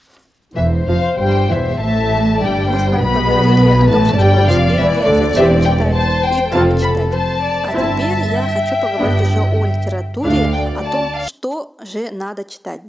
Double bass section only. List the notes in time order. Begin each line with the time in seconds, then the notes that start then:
0.57 E1
0.87 F1
1.18 G1
1.50 E1
1.81 A1
2.42 G1
3.01 B1
3.90 A1
4.19 G1
4.49 F1
4.78 E1
5.07 D2
5.35 E1
6.53 F1
7.75 G1
9.00 G1
10.24 D2